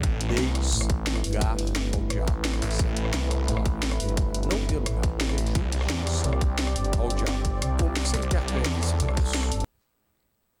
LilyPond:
<<
  \new Staff \with { instrumentName = "Analog synth pad" } { \time 4/4 \key a \minor \tempo 4 = 174 << { <a b'>1~ | <a b'>1~ | <a b'>1~ | <a b'>1 |
<c' d''>1~ | <c' d''>1~ | <c' d''>1 | } \\ { e'1~ | e'1~ | e'1~ | e'1 |
g'1~ | g'1 | a'1 | } >> }
  \new Staff \with { instrumentName = "Detuned saw bass" } { \clef bass \time 4/4 \key a \minor a,,8 a,,8 c,4 r2 | r2. r8 a,,8 | a,,8 a,,8 c,4 r2 | r1 |
c,8 c,8 e,4 r2 | r2. r8 c,8 | c,8 c,8 e,4 r2 | }
  \new Staff \with { instrumentName = "FM bass" } { \clef bass \time 4/4 \key a \minor r2 a,,4. g,,8~ | g,,2 a,,4. r8 | r2 a,,4. g,,8~ | g,,2 a,,2 |
r2 c,4. g,,8~ | g,,2 c,4. r8 | r2 c,4. g,,8 | }
  \new DrumStaff \with { instrumentName = "Drums" } \drummode { \time 4/4 <hh bd>8 hh16 ss16 <hh sn>8 <hh ss>8 hh16 ss16 <hh bd>8 <hh sn>16 <hh ss>16 hho16 hh16 | <hh bd>8 hh16 hh16 <hh sn>8 <hh bd>8 <hh ss>8 <hh bd>8 <hh sn>16 <hh ss>16 hho16 hh16 | <hh bd>8 hh16 ss16 <hh sn>8 <hh ss>8 hh16 ss16 <hh bd>8 <hh sn>16 <hh ss>16 hho16 hh16 | <hh bd>8 hh16 hh16 <hh sn>8 <hh bd>8 <hh ss>8 <hh bd>8 <hh sn>16 <hh ss>16 hho16 hh16 |
<hh bd>8 hh16 ss16 <hh sn>8 <hh ss>8 hh16 ss16 <hh bd>8 <hh sn>16 <hh ss>16 hho16 hh16 | <hh bd>8 hh16 hh16 <hh sn>8 <hh bd>8 <hh ss>8 <hh bd>8 <hh sn>16 <hh ss>16 hho16 hh16 | <hh bd>8 hh16 ss16 <hh sn>8 <hh ss>8 hh16 ss16 <hh bd>8 <hh sn>16 <hh ss>16 hho16 hh16 | }
>>